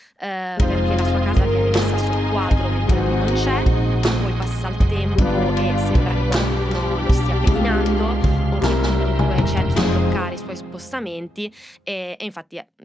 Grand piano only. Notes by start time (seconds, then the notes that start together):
0.57 G#3 C4 D#4
0.62 F4 C5
2.86 G#2 G#3 C4 D#4
2.91 F#4 B4
2.99 C5
5.15 G2 G3 B3 D4
5.21 F4 B4
7.45 C3 G#3 E4
7.55 F4
8.61 C3 G3 E4 A#4
9.00 E5
9.19 G#5
9.39 A#5
9.77 F2 F3 G#3 C4 D#4 G#4